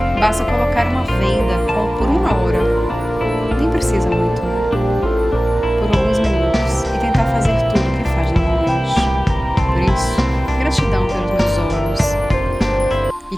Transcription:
Already playing: F1 D3 F3 A3 C4 F5
0.17 E1 F4 E5
0.48 F1 D4 D5
0.78 F1 E4
1.08 A#1 F3 A#3 D4 F4 C5
1.39 A#1 A#4
1.69 A#1 A5
2.00 A#1 G4
2.30 A#1 D4 A4
2.60 A1 F4 A#4
2.90 A#1 D4 A#4
3.21 A#1 E4 A4
3.51 A#1 C4 F4
3.82 A#1 A4
4.12 A#1 A5
4.42 A#1 A#4
4.72 A#1 D4 G4
5.03 A1 F4 A4
5.32 A#1 D4 A#4
5.63 A#1 E4
5.93 C2 E3 A#3 E4 G4 C5, kick, closed hi-hat
6.24 C2 E5, closed hi-hat
6.54 C2 G4, snare, closed hi-hat
6.85 C2 G5, closed hi-hat
7.14 C2 C4 F5, kick, closed hi-hat
7.45 A#1 E4 E5, kick, closed hi-hat
7.75 C2 C4, snare, closed hi-hat
8.05 C2 D4, closed hi-hat
8.36 C2 E4 E5, kick, closed hi-hat
8.67 C2 G5, closed hi-hat
8.97 C2 G4, snare, closed hi-hat
9.27 C2 A#5, kick, closed hi-hat
9.57 C2 C4 A5, kick, closed hi-hat
9.87 A#1 E4 G5, kick, closed hi-hat
10.18 C2 C4, snare, closed hi-hat
10.48 C2 D4, closed hi-hat
10.78 G1 F3 D4 G4 A#4, kick, closed hi-hat
11.09 G1 D5, closed hi-hat
11.39 G1 A#4, snare, closed hi-hat
11.69 G1 E5, closed hi-hat
11.95 E5
12.00 G1 D4, kick, closed hi-hat
12.04 D5
12.30 F1 F4 C5, kick, closed hi-hat
12.60 G1 D4 C5, snare, closed hi-hat
12.90 G1 E4, closed hi-hat

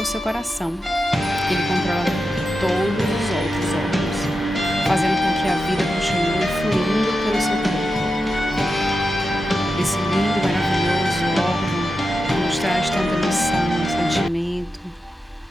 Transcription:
Already playing: D5
0.83 F5
1.12 G1 G2 D3 G3 A#3 D4 G4 A#4 D5 G5, kick, crash, shaker
1.44 ride
1.60 shaker
1.75 G3 A#3 D4 A#4, ride, shaker
2.06 G1 G2 D3 G3 A#3 D4 G4 A#4 C5 D5, snare, ride
2.22 shaker
2.37 kick, ride, shaker
2.68 G3 A#3 D4 A#4, ride
2.99 G1 G2 D3 G3 A#3 D4 G4 A#4 D5, kick, ride, shaker
3.31 ride
3.46 shaker
3.61 G3 A#3 D4 A#4, ride, shaker
3.92 G1 G2 D3 G3 A#3 D4 G4 A#4 D5, snare, ride
4.09 shaker
4.24 kick, ride, shaker
4.54 G3 A#3 D4 A#4 F5, ride
4.85 D#2 D#3 G3 A#3 D#4 G4 A#4 D#5 G5, kick, ride, shaker
5.17 ride
5.33 shaker
5.46 G3 A#3 D#4 A#4 G5, ride, shaker
5.77 D#2 D#3 G3 A#3 D#4 G4 A#4 D#5 F5, snare, ride
5.95 shaker
6.10 kick, ride, shaker
6.41 A#3 D#4 A#4 D#5, ride
6.71 D2 D3 F#3 A3 D4 F#4 A4 D5, kick, ride, shaker
7.03 ride
7.33 A3 D4 F#4 A4 F#5, ride, shaker
7.65 D2 D3 F#3 A3 D4 F#4 A4 D5 F#5, snare, ride
7.96 kick, ride, shaker
8.26 D4 F#4 A4 F#5, ride, shaker
8.57 G1 G2 D3 G3 A#3 D4 G4 A#4 D5 G5, kick, crash, shaker
8.89 ride
9.04 shaker
9.19 G3 A#3 D4 G4, ride, shaker
9.50 G1 G2 D3 G3 A#3 D4 G4 A#4 D5, snare, ride
9.66 shaker
9.81 kick, ride, shaker
10.12 G3 A#3 D4 G4 F5, ride
10.42 G1 G2 D3 G3 A#3 C4 D4 G4 A#4 D5 G5, kick, ride, shaker
10.74 ride
10.90 shaker
11.04 G3 A#3 D4 G4, ride, shaker
11.36 G1 G2 D3 G3 A#3 D4 G4 A#4 D5, snare, ride
11.52 shaker
11.67 kick, ride, shaker
11.97 G3 A#3 D4 G4 F5, ride
12.23 F5
12.29 D#2 D#3 G3 A#3 D#4 G4 A#4 D#5 G5, kick, ride, shaker
12.60 F5, ride
12.76 shaker
12.90 G3 A#3 D#4 G4 D#5, ride, shaker
13.23 D#2 D#3 G3 A#3 D#4 G4 A#4 D5 G5, snare, ride
13.39 shaker
13.54 kick, ride, shaker
13.70 G5
13.83 A#3 D#4 G4 F5, ride
14.14 G2 D3 F3 G3 A#3 D4 F4 G4 A#4 F5 G5, kick, ride, shaker

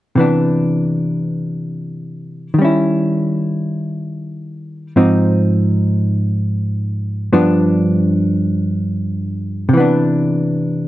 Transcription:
0.16 C3 E3 B3
0.20 D4
2.54 D#3
2.59 G3 C#4
2.65 E4
4.96 G#2 F3 C4 D#4
7.33 G2 F3 B3 D4
9.69 C3
9.73 E3 B3
9.80 D4

